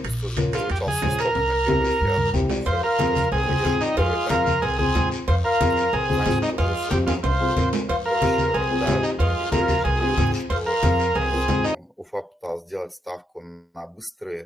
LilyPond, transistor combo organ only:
\new Staff \with { instrumentName = "Transistor combo organ" } { \time 4/4 \key c \phrygian \tempo 4 = 184 r4. f'8 g'8 aes'4 bes'8~ | bes'2. r4 | \key f \minor c''8 bes'4. aes'4. ees'8 | f'4 bes'4 aes'8 aes'4 r8 |
c''8 bes'4. aes'4. ees'8 | f'4 g'8 f'8 c''4. r8 | c''8 bes'4. aes'4. ees'8 | f'4 bes'4 aes'8 aes'4 r8 |
c''8 bes'4. aes'4. ees'8 | }